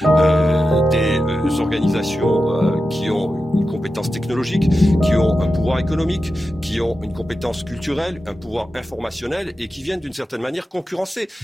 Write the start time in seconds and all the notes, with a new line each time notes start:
0.04 D#2 A#4 D#5
0.39 A#3
0.71 A#2 G4 C5
1.06 A#3
1.44 D4
1.83 G3
2.22 A#2 G4 A#4
2.61 G3
3.05 A#3
3.53 G3
4.04 A#2
4.54 G3
4.61 D#1
4.67 A#1
4.73 F3
4.81 G3
4.87 A#3
4.94 C4
5.00 D#5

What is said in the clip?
euh, des organisations qui ont une compétence technologique, qui ont un pouvoir économique, qui ont une compétence culturelle, un pouvoir informationnel et qui viennent d'une certaine manière concurrencer